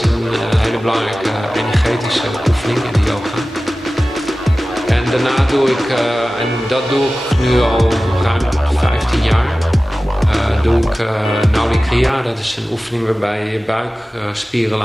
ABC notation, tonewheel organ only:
X:1
M:4/4
L:1/16
Q:"Swing 16ths" 1/4=99
K:Bm
V:1 name="Tonewheel organ"
z8 z2 [DFAB] z2 [DFAe] z2 | z8 z2 [DFAc] z2 [DFAe] z2 | z8 z2 [DFGB] z2 [DFGd] z2 | [DFAc]6 z4 [DFAc] z2 [DFAe] z2 |
z8 z2 [DFAB] z2 [DFAe] z2 |]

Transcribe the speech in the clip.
een uh, hele belangrijke energetische oefening in de yoga. En daarna doe ik, en dat doe ik nu al ruim 15 jaar. Uh, doe ik uh, Nauli Kriya, dat is een oefening waarbij je je buikspieren uh,